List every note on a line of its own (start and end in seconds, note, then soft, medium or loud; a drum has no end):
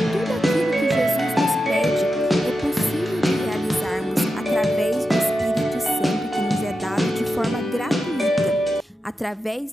0.00 0.80 A1 loud
0.00 0.26 A2 medium
0.00 0.26 E3 medium
0.00 0.26 A3 loud
0.00 0.26 C#4 loud
0.00 0.26 E4 loud
0.00 0.25 A4 loud
0.26 0.44 A3 medium
0.26 0.44 C#4 medium
0.26 0.44 E4 medium
0.26 0.44 A4 medium
0.26 ride medium
0.44 0.73 A2 medium
0.44 0.73 E3 medium
0.44 0.73 A3 medium
0.44 0.73 C#4 medium
0.44 0.72 E4 medium
0.44 0.71 A4 medium
0.44 0.74 B4 medium
0.44 snare loud
0.44 ride medium
0.72 0.89 A3 soft
0.72 0.91 C#4 medium
0.72 0.91 E4 medium
0.72 0.91 A4 medium
0.72 0.89 C#5 medium
0.72 ride medium
0.90 1.73 E1 medium
0.90 1.38 A3 medium
0.90 1.37 C#4 medium
0.90 1.38 E4 medium
0.90 1.39 A4 medium
0.90 1.21 E5 loud
0.90 kick loud
0.90 ride medium
1.19 1.37 F#5 medium
1.19 ride medium
1.37 1.66 A2 medium
1.37 1.66 E3 medium
1.37 1.66 A3 medium
1.37 1.66 C#4 medium
1.37 1.65 E4 medium
1.37 1.64 A4 medium
1.37 1.67 A5 loud
1.37 snare loud
1.37 ride medium
1.66 1.83 A3 soft
1.66 1.84 C#4 soft
1.66 1.84 E4 medium
1.66 1.84 A4 medium
1.66 3.20 D5 medium
1.66 ride medium
1.84 2.66 D2 medium
1.84 2.12 D3 medium
1.84 2.13 A3 medium
1.84 2.13 D4 medium
1.84 2.12 F#4 medium
1.84 2.11 A4 medium
1.84 kick loud
1.84 ride medium
2.12 2.30 D4 soft
2.12 2.31 F#4 soft
2.12 2.30 A4 medium
2.12 ride medium
2.31 2.59 D3 medium
2.31 2.60 A3 medium
2.31 2.60 D4 medium
2.31 2.59 F#4 medium
2.31 2.58 A4 loud
2.31 snare loud
2.31 ride medium
2.59 2.77 D4 medium
2.59 2.78 F#4 medium
2.59 2.77 A4 medium
2.59 ride medium
2.77 3.59 A1 loud
2.77 3.23 A3 medium
2.77 3.23 D4 medium
2.77 3.24 F#4 medium
2.77 3.24 A4 medium
2.77 kick loud
2.77 ride medium
3.06 ride medium
3.23 3.52 D3 medium
3.23 3.53 A3 medium
3.23 3.53 D4 medium
3.23 3.53 F#4 medium
3.23 3.51 A4 loud
3.23 snare loud
3.23 ride medium
3.52 3.71 D4 medium
3.52 3.71 F#4 medium
3.52 3.70 A4 medium
3.52 ride medium
3.70 4.53 D2 medium
3.70 3.99 D3 medium
3.70 4.00 A3 medium
3.70 4.00 D4 medium
3.70 3.99 F#4 medium
3.70 3.98 A4 medium
3.70 kick loud
3.70 closed hi-hat medium
3.99 4.18 D4 soft
3.99 4.18 F#4 soft
3.99 4.17 A4 medium
4.17 4.46 D3 medium
4.17 4.46 A3 medium
4.17 4.47 D4 medium
4.17 4.46 F#4 medium
4.17 4.45 A4 medium
4.17 snare loud
4.17 closed hi-hat medium
4.46 4.63 D4 soft
4.46 4.64 F#4 soft
4.46 4.64 A4 medium
4.46 5.09 D5 medium
4.46 closed hi-hat medium
4.64 5.46 A1 medium
4.64 4.92 A3 medium
4.64 4.93 D4 medium
4.64 4.93 F#4 medium
4.64 4.91 A4 medium
4.64 kick loud
4.64 closed hi-hat medium
4.92 5.10 D4 soft
4.92 5.10 F#4 soft
4.92 5.10 A4 soft
4.92 closed hi-hat medium
5.10 5.55 D3 medium
5.10 5.56 A3 medium
5.10 5.58 D4 medium
5.10 5.57 F#4 medium
5.10 5.57 A4 medium
5.10 5.84 E5 medium
5.10 snare loud
5.10 closed hi-hat medium
5.39 closed hi-hat medium
5.56 6.40 D2 medium
5.56 5.86 D3 medium
5.56 5.86 A3 medium
5.56 5.86 D4 medium
5.56 5.86 F#4 medium
5.56 5.84 A4 medium
5.56 kick loud
5.56 closed hi-hat medium
5.86 6.04 D4 soft
5.86 6.04 F#4 soft
5.86 6.04 A4 soft
5.86 6.31 F#5 medium
6.04 6.32 D3 medium
6.04 6.33 A3 medium
6.04 6.33 D4 medium
6.04 6.32 F#4 medium
6.04 6.31 A4 medium
6.04 snare loud
6.04 closed hi-hat medium
6.32 6.50 D4 soft
6.32 6.51 F#4 soft
6.32 6.50 A4 medium
6.32 6.78 F#5 medium
6.32 closed hi-hat medium
6.50 7.33 A1 medium
6.50 6.79 A3 medium
6.50 6.80 D4 medium
6.50 6.80 F#4 medium
6.50 6.78 A4 medium
6.50 kick loud
6.50 closed hi-hat medium
6.80 6.97 D4 soft
6.80 6.98 F#4 soft
6.80 6.98 A4 soft
6.80 closed hi-hat medium
6.97 7.44 D3 medium
6.97 7.44 A3 medium
6.97 7.44 D4 medium
6.97 7.45 F#4 medium
6.97 7.45 A4 medium
6.97 snare loud
6.97 closed hi-hat medium
7.26 closed hi-hat medium
7.44 8.27 G1 medium
7.44 7.73 G3 medium
7.44 7.73 D4 medium
7.44 7.73 G4 medium
7.44 7.72 B4 medium
7.44 kick medium
7.44 closed hi-hat medium
7.73 7.90 D4 soft
7.73 7.91 G4 medium
7.73 7.91 B4 medium
7.91 8.19 G3 medium
7.91 8.20 D4 medium
7.91 8.19 G4 medium
7.91 8.18 B4 medium
7.91 snare loud
7.91 closed hi-hat medium
8.19 8.37 D4 soft
8.19 8.38 G4 medium
8.19 8.37 B4 medium
8.19 8.80 D5 medium
8.19 closed hi-hat medium
8.38 8.80 D2 medium
8.38 8.66 G3 medium
8.38 8.67 D4 medium
8.38 8.66 G4 medium
8.38 8.64 B4 medium
8.38 kick loud
8.38 closed hi-hat medium
8.66 8.80 D4 soft
8.66 8.80 G4 soft
8.66 8.80 B4 medium
8.66 closed hi-hat medium